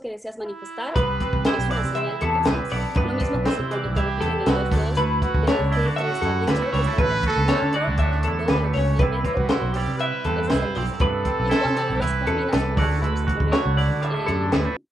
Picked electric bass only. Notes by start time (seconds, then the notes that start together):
0.96 C2
1.33 C2
1.59 B1
1.84 C3
2.22 E2
2.47 C2
2.72 B1
2.96 G2
3.34 B1
3.59 C3
3.85 C2
4.22 E2
4.47 C2
4.72 D2
4.97 D2
5.35 D2
5.59 C#2
5.85 D3
6.22 F#2
6.48 D2
6.73 C#2
6.99 A1
7.36 C#2
7.62 D3
7.87 D2
8.25 E2
8.50 D2
8.75 C#2
8.99 C2
9.37 C2
9.62 B1
9.87 C3
10.25 E2
10.51 C2
10.77 B1
11.01 G2
11.40 B1
11.65 C3
11.90 C2
12.27 E2
12.54 C2
12.78 D2
13.03 D2
13.41 D2
13.66 C#2
13.90 D3
14.28 F#2
14.53 D2